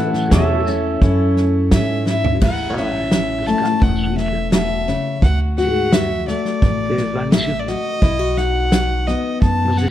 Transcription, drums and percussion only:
0.14 snare soft
0.31 kick medium
0.31 snare loud
0.31 hi-hat pedal medium
0.67 snare soft
1.02 kick loud
1.02 snare soft
1.36 snare soft
1.71 kick medium
1.71 snare loud
1.71 hi-hat pedal medium
2.06 snare medium
2.24 floor tom medium
2.41 kick loud
2.41 snare soft
2.41 crash medium
2.77 snare soft
3.12 snare medium
3.12 hi-hat pedal medium
3.47 snare soft
3.64 snare soft
3.81 kick loud
3.81 snare soft
4.17 snare soft
4.52 snare loud
4.52 hi-hat pedal medium
4.88 snare soft
5.22 kick loud
5.22 snare soft
5.58 snare soft
5.93 snare loud
5.93 hi-hat pedal medium
6.28 snare soft
6.45 snare soft
6.62 kick loud
6.62 snare soft
6.97 snare soft
7.32 snare loud
7.32 hi-hat pedal medium
7.67 snare soft
8.02 kick loud
8.02 snare soft
8.37 snare soft
8.72 snare medium
8.72 hi-hat pedal medium
9.07 snare soft
9.42 kick loud
9.42 snare soft
9.77 snare soft

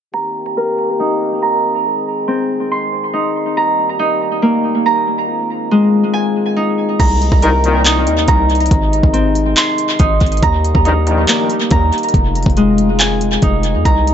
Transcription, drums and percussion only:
7.00 kick loud
7.00 closed hi-hat medium
7.00 crash loud
7.22 closed hi-hat medium
7.32 kick loud
7.42 closed hi-hat medium
7.64 closed hi-hat medium
7.85 clap loud
7.85 closed hi-hat medium
8.07 closed hi-hat medium
8.28 kick loud
8.28 closed hi-hat medium
8.50 closed hi-hat soft
8.55 closed hi-hat medium
8.60 closed hi-hat medium
8.66 closed hi-hat medium
8.71 kick loud
8.71 closed hi-hat medium
8.93 closed hi-hat medium
9.03 kick loud
9.14 closed hi-hat medium
9.35 closed hi-hat medium
9.57 clap loud
9.57 closed hi-hat medium
9.78 closed hi-hat medium
9.99 kick loud
9.99 closed hi-hat medium
10.20 kick loud
10.20 closed hi-hat soft
10.20 open hi-hat medium
10.26 closed hi-hat medium
10.32 closed hi-hat medium
10.37 closed hi-hat medium
10.43 kick loud
10.43 closed hi-hat medium
10.65 closed hi-hat medium
10.75 kick loud
10.85 closed hi-hat medium
11.07 closed hi-hat medium
11.28 clap loud
11.28 closed hi-hat medium
11.50 closed hi-hat medium
11.71 kick loud
11.71 closed hi-hat medium
11.93 closed hi-hat soft
11.98 closed hi-hat medium
12.03 closed hi-hat medium
12.09 closed hi-hat medium
12.14 kick loud
12.14 closed hi-hat medium
12.35 closed hi-hat medium
12.43 kick loud
12.43 closed hi-hat medium
12.50 closed hi-hat soft
12.57 closed hi-hat medium
12.78 closed hi-hat medium
13.00 clap loud
13.00 closed hi-hat medium
13.21 closed hi-hat medium
13.42 kick loud
13.42 closed hi-hat medium
13.63 closed hi-hat medium
13.85 kick loud
13.85 closed hi-hat medium
14.07 closed hi-hat medium

